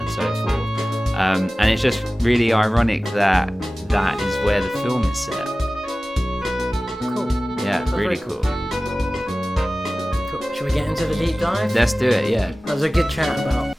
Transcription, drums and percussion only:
0.07 cross-stick medium
0.20 closed hi-hat medium
0.35 closed hi-hat medium
0.49 kick loud
0.49 closed hi-hat medium
0.78 cross-stick medium
0.78 closed hi-hat medium
0.92 closed hi-hat medium
1.06 kick medium
1.06 closed hi-hat medium
1.34 closed hi-hat medium
1.49 closed hi-hat medium
1.63 kick loud
1.63 closed hi-hat medium
1.92 cross-stick medium
1.92 closed hi-hat medium
2.06 closed hi-hat medium
2.20 kick medium
2.20 closed hi-hat medium
2.34 cross-stick medium
2.48 closed hi-hat medium
2.63 closed hi-hat medium
2.77 kick loud
2.77 closed hi-hat soft
3.06 cross-stick medium
3.06 closed hi-hat medium
3.20 closed hi-hat soft
3.33 kick medium
3.33 closed hi-hat soft
3.62 cross-stick medium
3.62 closed hi-hat medium
3.76 closed hi-hat medium
3.90 kick loud
3.90 closed hi-hat medium
4.19 cross-stick medium
4.19 closed hi-hat medium
4.33 closed hi-hat soft
4.46 kick medium
4.46 closed hi-hat medium
4.61 cross-stick medium
4.75 closed hi-hat medium
4.89 closed hi-hat medium
5.03 kick loud
5.03 closed hi-hat medium
5.32 cross-stick medium
5.32 closed hi-hat medium
5.46 closed hi-hat medium
5.60 kick medium
5.60 closed hi-hat medium
5.88 closed hi-hat medium
6.03 closed hi-hat medium
6.16 kick loud
6.16 closed hi-hat medium
6.45 cross-stick medium
6.45 closed hi-hat medium
6.59 closed hi-hat medium
6.73 kick medium
6.73 closed hi-hat medium
6.88 cross-stick medium
7.02 closed hi-hat medium
7.16 closed hi-hat medium
7.30 kick medium
7.30 closed hi-hat medium
7.58 cross-stick medium
7.58 closed hi-hat medium
7.72 closed hi-hat medium
7.86 kick medium
7.86 closed hi-hat soft
8.15 closed hi-hat medium
8.29 closed hi-hat medium
8.43 kick loud
8.43 closed hi-hat medium
8.71 cross-stick medium
8.71 closed hi-hat medium
8.85 closed hi-hat medium
8.99 kick medium
8.99 closed hi-hat soft
9.14 cross-stick medium
9.28 closed hi-hat medium
9.43 closed hi-hat soft
9.56 kick loud
9.56 closed hi-hat medium
9.85 cross-stick medium
9.85 closed hi-hat medium
9.99 closed hi-hat medium
10.13 kick medium
10.13 closed hi-hat medium
10.41 closed hi-hat medium
10.56 closed hi-hat medium
10.69 kick medium
10.69 closed hi-hat medium
10.98 cross-stick medium
10.98 closed hi-hat medium
11.12 closed hi-hat medium
11.26 kick medium
11.26 closed hi-hat medium
11.40 cross-stick medium
11.55 closed hi-hat medium
11.69 closed hi-hat medium
11.82 kick loud
11.82 closed hi-hat medium
12.11 cross-stick medium
12.11 closed hi-hat medium
12.25 closed hi-hat medium
12.38 kick medium
12.38 closed hi-hat soft
12.67 cross-stick medium
12.67 closed hi-hat medium
12.81 closed hi-hat medium
12.95 kick loud
12.95 closed hi-hat medium
13.23 cross-stick medium
13.23 closed hi-hat medium
13.37 closed hi-hat medium
13.51 kick medium
13.51 closed hi-hat medium

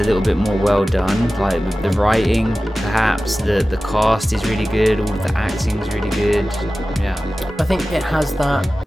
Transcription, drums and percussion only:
0.04 closed hi-hat medium
0.25 kick loud
0.25 closed hi-hat medium
0.46 closed hi-hat medium
0.67 closed hi-hat medium
0.78 cross-stick medium
0.88 kick loud
0.88 closed hi-hat medium
0.99 cross-stick medium
1.08 snare loud
1.08 clap medium
1.08 closed hi-hat medium
1.30 closed hi-hat medium
1.51 closed hi-hat medium
1.71 closed hi-hat medium
1.92 kick loud
1.92 closed hi-hat medium
2.13 snare medium
2.13 closed hi-hat medium
2.25 kick loud
2.34 closed hi-hat medium
2.46 cross-stick medium
2.55 closed hi-hat soft
2.67 cross-stick medium
2.76 snare loud
2.76 clap medium
2.76 closed hi-hat medium
2.97 closed hi-hat medium
3.18 closed hi-hat medium
3.39 kick medium
3.39 closed hi-hat soft
3.60 kick loud
3.60 closed hi-hat medium
3.81 closed hi-hat medium
4.02 closed hi-hat medium
4.14 cross-stick medium
4.23 kick loud
4.23 closed hi-hat soft
4.35 cross-stick medium
4.44 snare loud
4.44 clap medium
4.44 closed hi-hat medium
4.65 closed hi-hat medium
4.86 closed hi-hat medium
5.07 closed hi-hat soft
5.28 kick loud
5.28 closed hi-hat medium
5.49 snare medium
5.49 closed hi-hat medium
5.60 kick loud
5.70 closed hi-hat medium
5.81 cross-stick medium
5.91 closed hi-hat medium
6.02 cross-stick medium
6.12 snare loud
6.12 clap medium
6.12 closed hi-hat medium
6.33 closed hi-hat medium
6.54 closed hi-hat medium
6.75 closed hi-hat soft
6.96 kick loud
6.96 closed hi-hat medium
7.17 closed hi-hat medium
7.38 closed hi-hat medium
7.49 cross-stick medium
7.59 kick loud
7.59 closed hi-hat medium
7.70 cross-stick medium
7.80 snare loud
7.80 clap medium
7.80 closed hi-hat medium
8.01 closed hi-hat medium
8.22 closed hi-hat medium
8.43 closed hi-hat medium
8.64 kick loud
8.64 closed hi-hat medium

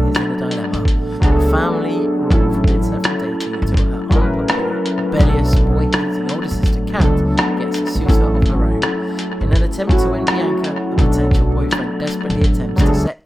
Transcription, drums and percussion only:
0.15 cross-stick loud
0.15 closed hi-hat medium
0.51 closed hi-hat medium
0.74 closed hi-hat soft
0.85 kick medium
0.85 closed hi-hat medium
1.22 kick medium
1.22 cross-stick soft
1.22 closed hi-hat medium
2.31 kick loud
2.31 closed hi-hat medium
2.64 kick loud
2.64 closed hi-hat medium
3.04 cross-stick loud
3.04 closed hi-hat medium
3.40 closed hi-hat medium
3.74 kick medium
3.74 closed hi-hat medium
4.11 kick loud
4.11 closed hi-hat medium
4.48 cross-stick loud
4.48 closed hi-hat medium
4.86 closed hi-hat medium
5.19 kick loud
5.19 closed hi-hat medium
5.53 kick medium
5.53 closed hi-hat medium
5.93 cross-stick loud
5.93 closed hi-hat medium
6.29 closed hi-hat medium
6.63 kick medium
6.63 closed hi-hat medium
7.00 kick medium
7.00 closed hi-hat medium
7.38 cross-stick loud
7.38 closed hi-hat medium
7.74 closed hi-hat medium
8.09 kick loud
8.09 closed hi-hat medium
8.42 kick medium
8.42 closed hi-hat medium
8.82 cross-stick loud
8.82 closed hi-hat medium
9.19 closed hi-hat medium
9.53 kick medium
9.53 closed hi-hat medium
9.89 kick medium
9.89 closed hi-hat medium
10.27 cross-stick loud
10.27 closed hi-hat medium
10.64 closed hi-hat medium
10.98 kick medium
10.98 closed hi-hat medium
11.31 kick loud
11.31 closed hi-hat medium
11.71 cross-stick loud
11.71 closed hi-hat medium
12.07 closed hi-hat medium
12.30 closed hi-hat medium
12.41 kick medium
12.41 closed hi-hat medium
12.78 kick medium
12.78 cross-stick soft
12.78 closed hi-hat medium

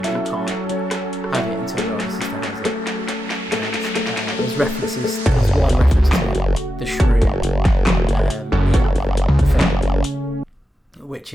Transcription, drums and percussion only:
0.04 snare medium
0.04 closed hi-hat medium
0.15 cross-stick soft
0.26 closed hi-hat medium
0.48 snare medium
0.48 closed hi-hat medium
0.69 closed hi-hat medium
0.91 cross-stick medium
0.91 snare medium
0.91 closed hi-hat medium
1.13 closed hi-hat medium
1.24 cross-stick medium
1.35 snare medium
1.35 closed hi-hat medium
1.78 snare medium
1.78 closed hi-hat medium
2.00 snare medium
2.00 closed hi-hat medium
2.22 snare medium
2.22 closed hi-hat medium
2.43 snare medium
2.43 closed hi-hat medium
2.65 snare medium
2.65 closed hi-hat medium
2.87 snare medium
2.87 closed hi-hat medium
3.08 snare medium
3.08 closed hi-hat medium
3.30 snare medium
3.52 snare medium
3.52 closed hi-hat medium
3.63 snare medium
3.74 snare medium
3.74 closed hi-hat medium
3.85 snare medium
3.95 snare medium
3.95 closed hi-hat medium
4.07 snare medium
4.17 snare loud
4.17 closed hi-hat soft
4.28 snare medium
5.26 kick loud
5.26 closed hi-hat medium
5.26 crash loud
5.37 cross-stick medium
5.48 closed hi-hat medium
5.69 closed hi-hat medium
5.91 kick medium
5.91 closed hi-hat medium
6.13 snare loud
6.13 clap medium
6.13 closed hi-hat medium
6.35 closed hi-hat medium
6.56 closed hi-hat medium
7.00 kick loud
7.00 closed hi-hat medium
7.11 cross-stick medium
7.22 kick medium
7.22 closed hi-hat medium
7.43 closed hi-hat medium
7.65 kick loud
7.65 snare medium
7.65 closed hi-hat medium
7.87 cross-stick medium
7.87 snare loud
7.87 clap loud
7.87 closed hi-hat medium
8.09 closed hi-hat medium
8.20 cross-stick medium
8.30 closed hi-hat medium
8.74 kick loud
8.74 closed hi-hat medium
8.85 cross-stick medium
8.96 closed hi-hat medium
9.17 closed hi-hat medium
9.39 kick medium
9.39 closed hi-hat medium
9.61 snare loud
9.61 clap medium
9.61 closed hi-hat medium
9.82 closed hi-hat medium
10.04 closed hi-hat medium

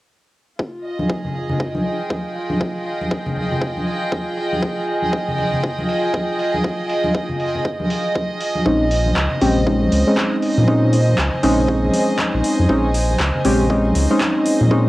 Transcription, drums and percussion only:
0.59 kick loud
0.84 open hi-hat loud
0.99 high conga medium
1.10 kick loud
1.25 low conga medium
1.35 open hi-hat loud
1.49 low conga loud
1.60 kick loud
1.75 high conga medium
1.85 open hi-hat loud
2.10 kick loud
2.10 high conga medium
2.36 open hi-hat loud
2.50 high conga medium
2.61 kick loud
2.86 open hi-hat loud
3.01 high conga medium
3.11 kick loud
3.26 low conga medium
3.36 open hi-hat loud
3.36 high conga medium
3.52 low conga medium
3.62 kick loud
3.77 high conga medium
3.87 open hi-hat loud
4.12 kick loud
4.12 high conga medium
4.37 open hi-hat loud
4.53 high conga medium
4.62 kick loud
4.88 open hi-hat loud
5.02 high conga medium
5.13 kick loud
5.28 low conga medium
5.38 open hi-hat loud
5.38 high conga medium
5.53 low conga medium
5.63 kick loud
5.78 high conga medium
5.89 open hi-hat loud
6.14 kick loud
6.14 high conga medium
6.39 open hi-hat loud
6.54 high conga medium
6.64 kick loud
6.89 open hi-hat loud
7.04 high conga loud
7.15 kick loud
7.29 low conga medium
7.40 open hi-hat loud
7.55 low conga medium
7.65 kick loud
7.80 high conga loud
7.90 open hi-hat loud
8.15 kick loud
8.15 high conga medium
8.41 open hi-hat loud
8.55 high conga medium
8.66 kick loud
8.91 open hi-hat loud
9.06 high conga medium
9.16 kick loud
9.16 clap loud
9.31 low conga medium
9.41 open hi-hat loud
9.41 high conga medium
9.57 low conga medium
9.67 kick loud
9.81 high conga medium
9.92 open hi-hat loud
10.17 kick loud
10.17 clap loud
10.17 high conga medium
10.42 open hi-hat loud
10.58 high conga loud
10.68 kick loud
10.93 open hi-hat loud
11.09 high conga medium
11.18 kick loud
11.18 clap loud
11.33 low conga medium
11.43 open hi-hat medium
11.58 low conga medium
11.68 kick loud
11.85 high conga medium
11.94 open hi-hat loud
12.19 kick loud
12.19 clap loud
12.19 high conga medium
12.44 open hi-hat loud
12.60 high conga medium
12.69 kick loud
12.95 open hi-hat medium
13.10 high conga medium
13.20 kick loud
13.20 clap loud
13.35 low conga medium
13.45 open hi-hat loud
13.45 high conga medium
13.60 low conga medium
13.70 kick loud
13.85 high conga medium
13.95 open hi-hat loud
14.20 kick loud
14.20 clap loud
14.20 high conga medium
14.46 open hi-hat medium
14.61 high conga medium
14.71 kick loud

